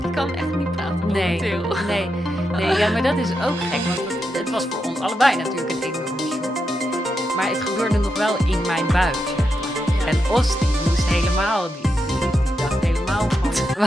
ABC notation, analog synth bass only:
X:1
M:4/4
L:1/16
Q:1/4=122
K:Cdor
V:1 name="Analog synth bass" clef=bass
F,,16- | F,,16 | C,, z C,, C,, C,, z C,, C,, G,,, z G,,, B,,, C,, z C,, C,, | C,, z C,, C,, C,, z C,, C,, G,,, z G,,, B,,, C,, z C,, C,, |
G,,, z G,,, G,,, G,,, z G,,, G,,, G,, z G,, F,,, G,,, z G,,, G,,, | G,,, z G,,, G,,, G,,, z G,,, G,,, G,, z G,, z4 z | C,, z C,, C,, C,, z C,, C,, G,,, z G,,, B,,, C,, z C,, C,, |]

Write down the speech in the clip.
Die kan echt niet praten Nee. momenteel. Nee, nee ja, maar dat is ook gek, want het, het was voor ons allebei natuurlijk een enorme shock. Maar het gebeurde nog wel in mijn buik, zeg maar. Ja. En Os, die moest helemaal, die, die, die dacht helemaal van,